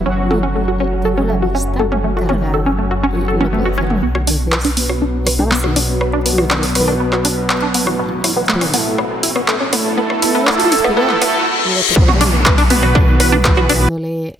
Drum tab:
HH |----------------|----------------|--o--oo---o---o-|--o--oo---o---o-|
CP |----------------|----------------|----x-------x---|----x----x--x---|
SD |----------------|----------------|-r--r--r--r--r--|r--r--r--r--r--r|
T2 |--o-----------oo|--o--------o---o|----------------|----------------|
BD |----------------|----------------|----------------|----------------|

HH |--o--oo---o---o-|--o--oo---o-----|--o--oo---o---o-|
CP |----x-------x---|----x----x------|----x-------x---|
SD |--r--r--r--r--r-|-r--r--r--r-----|-r--r--r--r--r--|
T2 |----------------|----------------|-o----o----o----|
BD |----------------|----------------|o---o---o---o---|